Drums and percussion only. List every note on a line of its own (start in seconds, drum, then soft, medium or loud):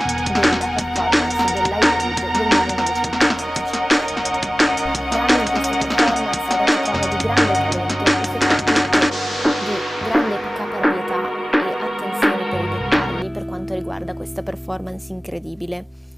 0.01 snare soft
0.09 closed hi-hat medium
0.18 closed hi-hat soft
0.26 kick loud
0.26 closed hi-hat medium
0.35 snare soft
0.44 snare loud
0.44 closed hi-hat medium
0.53 kick medium
0.53 snare medium
0.61 open hi-hat medium
0.78 kick loud
0.78 closed hi-hat medium
0.96 snare soft
0.96 closed hi-hat medium
1.13 snare loud
1.13 closed hi-hat medium
1.30 closed hi-hat medium
1.39 snare soft
1.48 closed hi-hat medium
1.57 closed hi-hat soft
1.65 kick loud
1.65 closed hi-hat medium
1.83 snare loud
1.83 closed hi-hat medium
2.00 open hi-hat medium
2.17 kick loud
2.17 closed hi-hat medium
2.35 snare soft
2.35 closed hi-hat medium
2.52 snare loud
2.52 closed hi-hat medium
2.69 kick medium
2.69 closed hi-hat medium
2.78 snare soft
2.86 closed hi-hat medium
2.95 closed hi-hat soft
3.04 kick loud
3.04 closed hi-hat medium
3.13 snare soft
3.21 snare loud
3.21 closed hi-hat medium
3.30 kick medium
3.30 snare medium
3.39 open hi-hat medium
3.56 kick loud
3.56 closed hi-hat medium
3.73 snare soft
3.73 closed hi-hat medium
3.91 snare loud
3.91 closed hi-hat medium
4.08 closed hi-hat medium
4.17 snare soft
4.25 closed hi-hat medium
4.34 closed hi-hat soft
4.43 kick loud
4.43 closed hi-hat medium
4.60 snare loud
4.60 closed hi-hat medium
4.77 open hi-hat medium
4.95 kick loud
4.95 closed hi-hat medium
5.12 snare soft
5.12 closed hi-hat medium
5.29 snare loud
5.29 closed hi-hat medium
5.47 kick medium
5.47 closed hi-hat medium
5.55 snare soft
5.64 closed hi-hat medium
5.73 closed hi-hat soft
5.81 kick loud
5.81 closed hi-hat medium
5.90 snare soft
5.99 snare loud
5.99 closed hi-hat medium
6.08 kick medium
6.08 snare medium
6.16 open hi-hat medium
6.33 kick loud
6.33 closed hi-hat loud
6.51 snare soft
6.51 closed hi-hat medium
6.68 snare loud
6.68 closed hi-hat medium
6.85 closed hi-hat medium
6.94 snare soft
7.03 closed hi-hat medium
7.12 closed hi-hat soft
7.20 kick loud
7.20 closed hi-hat medium
7.37 snare loud
7.37 closed hi-hat medium
7.55 open hi-hat medium
7.72 kick loud
7.72 closed hi-hat loud
7.90 snare soft
7.90 closed hi-hat medium
8.07 snare loud
8.07 closed hi-hat loud
8.24 kick medium
8.24 closed hi-hat medium
8.42 snare medium
8.42 closed hi-hat loud
8.50 snare medium
8.50 closed hi-hat soft
8.59 kick loud
8.59 closed hi-hat medium
8.68 snare medium
8.68 closed hi-hat soft
8.76 snare medium
8.76 closed hi-hat medium
8.85 kick medium
8.93 snare loud
8.93 open hi-hat medium
9.02 snare medium
9.45 snare loud
10.15 snare loud
10.84 snare loud
11.54 snare loud
12.23 snare loud
12.92 snare loud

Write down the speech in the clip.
della performance del Live Aid del 1985. Rami in questa performance ha dato prova di grande talento e soprattutto di grande caparbietà e attenzione per i dettagli per quanto riguarda questa performance incredibile.